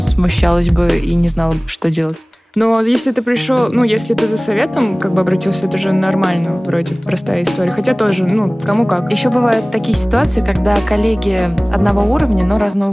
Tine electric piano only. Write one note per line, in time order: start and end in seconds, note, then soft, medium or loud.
3.36 4.39 D#3 loud
3.57 4.59 F#3 medium
3.77 4.58 A#3 medium
3.98 4.38 C#4 medium
4.18 5.21 D#4 loud
4.39 5.42 C#4 medium
4.59 5.40 A#3 medium
4.80 5.20 F#3 medium
5.01 6.03 D#3 loud
5.21 6.24 F#3 medium
5.42 6.22 A#3 medium
5.62 6.02 C#4 medium
5.83 6.65 D#4 loud
6.03 6.65 C#4 medium
6.24 6.65 A#3 medium
6.44 6.65 F#3 medium
6.65 7.68 C#3 medium
6.85 7.88 E3 medium
7.06 7.87 G#3 medium
7.27 7.66 B3 medium
7.47 8.50 C#4 loud
7.68 8.70 B3 medium
7.88 8.69 G#3 medium
8.09 8.48 E3 medium
8.29 9.32 C#3 loud
8.50 9.52 E3 medium
8.70 9.51 G#3 medium
8.91 9.31 B3 medium
9.12 9.94 C#4 loud
9.32 9.94 B3 medium
9.53 9.94 G#3 medium
9.73 9.94 E3 medium
9.94 10.96 F#3 loud
10.14 11.17 A#3 medium
10.35 11.16 B3 medium
10.55 10.95 D#4 medium
10.76 11.79 F#4 loud
10.96 11.99 D#4 medium
11.17 11.98 B3 medium
11.37 11.77 A#3 medium
11.58 12.61 F#3 medium
11.79 12.73 A#3 medium
11.99 12.73 B3 medium
12.20 12.60 D#4 medium
12.40 12.73 F#4 medium
12.61 12.73 D#4 medium